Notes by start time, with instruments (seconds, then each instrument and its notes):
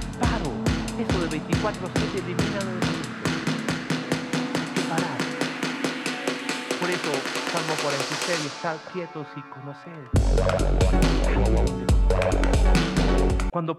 Already playing: ambient pad F#2 B2 A3, riser
0.02 closed hi-hat
0.13 closed hi-hat
0.23 kick, snare, closed hi-hat
0.45 closed hi-hat
0.66 kick, snare, closed hi-hat
0.88 closed hi-hat
1.09 kick, snare, closed hi-hat
1.21 closed hi-hat
1.31 closed hi-hat
1.53 kick, snare, closed hi-hat
1.74 closed hi-hat
1.86 closed hi-hat
1.96 kick, snare, closed hi-hat
2.17 closed hi-hat
2.39 kick, snare, closed hi-hat
2.61 closed hi-hat
2.82 kick, snare, closed hi-hat
2.94 closed hi-hat
3.04 closed hi-hat
3.25 ambient pad D3 B3 C#4, kick, snare, closed hi-hat
3.47 snare, closed hi-hat
3.59 closed hi-hat
3.68 kick, snare, closed hi-hat
3.90 snare, closed hi-hat
4.12 kick, snare, closed hi-hat
4.33 snare, closed hi-hat
4.55 kick, snare, closed hi-hat
4.67 closed hi-hat
4.76 snare, open hi-hat
4.98 kick, snare, closed hi-hat
5.20 snare, closed hi-hat
5.31 closed hi-hat
5.41 kick, snare, closed hi-hat
5.63 snare, closed hi-hat
5.84 kick, snare, closed hi-hat
6.06 snare, closed hi-hat
6.28 kick, snare, closed hi-hat
6.39 closed hi-hat
6.49 snare, open hi-hat
6.71 ambient pad A3, kick, snare, closed hi-hat
6.82 snare
6.92 snare, closed hi-hat
7.04 snare, closed hi-hat
7.14 kick, snare, closed hi-hat
7.25 snare
7.35 snare, closed hi-hat
7.47 snare
7.57 kick, snare, closed hi-hat
7.69 snare
7.79 snare, closed hi-hat
7.90 snare
8.00 kick, snare, closed hi-hat
8.12 snare, closed hi-hat
8.22 snare, open hi-hat
8.33 snare
9.85 high tom
9.94 mid tom
10.06 mid tom
10.16 wobble bass F#1, ambient pad F#3 C#4 A4, kick, closed hi-hat, crash
10.38 wobble bass F#2, closed hi-hat
10.49 finger snap, closed hi-hat
10.59 wobble bass F#1, closed hi-hat
10.81 wobble bass F#2, kick, open hi-hat
10.92 wobble bass F#1, synth stab F#3 C#4 F#4
11.02 snare, closed hi-hat
11.14 wobble bass F#1
11.24 closed hi-hat
11.36 wobble bass A1
11.46 closed hi-hat
11.57 closed hi-hat
11.67 closed hi-hat
11.89 kick, closed hi-hat
12.10 wobble bass F#2, closed hi-hat
12.22 finger snap, closed hi-hat
12.32 wobble bass F#1, closed hi-hat
12.44 finger snap
12.53 kick, open hi-hat
12.65 synth stab F#3 C#4 F#4
12.75 snare, closed hi-hat
12.97 wobble bass F#1, snare, closed hi-hat
13.08 synth stab F#3 C#4 F#4
13.18 closed hi-hat
13.30 kick, closed hi-hat
13.40 finger snap, closed hi-hat